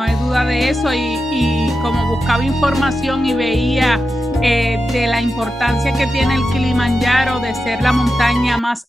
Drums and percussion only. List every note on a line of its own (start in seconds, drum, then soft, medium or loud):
0.07 kick loud
0.07 crash medium
0.34 shaker soft
0.61 snare loud
0.61 shaker medium
0.89 shaker soft
1.15 shaker medium
1.41 shaker soft
1.68 snare loud
1.68 shaker medium
1.94 kick loud
1.94 shaker medium
2.21 shaker medium
2.48 shaker soft
2.75 snare loud
2.75 shaker medium
3.02 shaker soft
3.28 shaker medium
3.54 kick medium
3.54 shaker soft
3.81 snare loud
3.81 shaker medium
3.95 snare soft
4.09 shaker medium
4.22 shaker soft
4.35 kick loud
4.35 shaker medium
4.62 shaker soft
4.88 snare loud
4.88 shaker medium
5.15 shaker soft
5.28 shaker medium
5.42 shaker medium
5.68 shaker soft
5.82 shaker medium
5.95 snare loud
5.95 shaker medium
6.08 snare soft
6.21 kick loud
6.21 shaker medium
6.48 shaker medium
6.74 shaker soft
6.88 shaker medium
7.01 snare loud
7.01 shaker medium
7.28 shaker soft
7.55 shaker medium
7.81 kick medium
7.81 shaker soft
7.94 shaker medium
8.07 snare loud
8.07 shaker medium
8.34 shaker medium